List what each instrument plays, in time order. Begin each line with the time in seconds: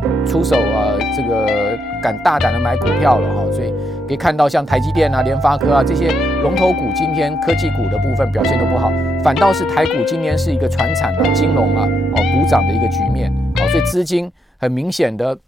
0.02 grand piano G3 C4
0.07 fingered electric bass C2, grand piano D4 F4
0.11 grand piano A#4
0.54 lead electric guitar D5
1.01 lead electric guitar G5
1.48 lead electric guitar F5
1.92 fingered electric bass A1
2.39 fingered electric bass F1, lead electric guitar D5
2.81 grand piano G3 A#3
2.85 fingered electric bass G1, grand piano D4 F4, lead electric guitar C5
2.90 grand piano A4
3.77 lead electric guitar A#4
4.25 muted fingered electric bass stroke
4.70 fingered electric bass G1, grand piano A5
4.95 grand piano G5
5.18 grand piano E5
5.61 fingered electric bass C2, grand piano G3 C4 D4
5.67 grand piano F4 A#4
6.10 lead electric guitar D5
6.57 lead electric guitar G5
7.50 fingered electric bass G1, lead electric guitar F5
7.97 fingered electric bass G1
8.38 grand piano G3 C4
8.43 fingered electric bass F1, grand piano E4 F4, lead electric guitar E5
8.47 grand piano A5
9.38 lead electric guitar A#4
9.84 lead electric guitar C5, muted fingered electric bass stroke
10.31 fingered electric bass F1
10.79 lead electric guitar E5
11.18 grand piano A#3 C4
11.22 fingered electric bass G1, grand piano D4 F4, lead electric guitar F5
11.26 grand piano A4
12.15 fingered electric bass F1, lead electric guitar G5
13.08 fingered electric bass C2
13.55 fingered electric bass A#1, lead electric guitar D5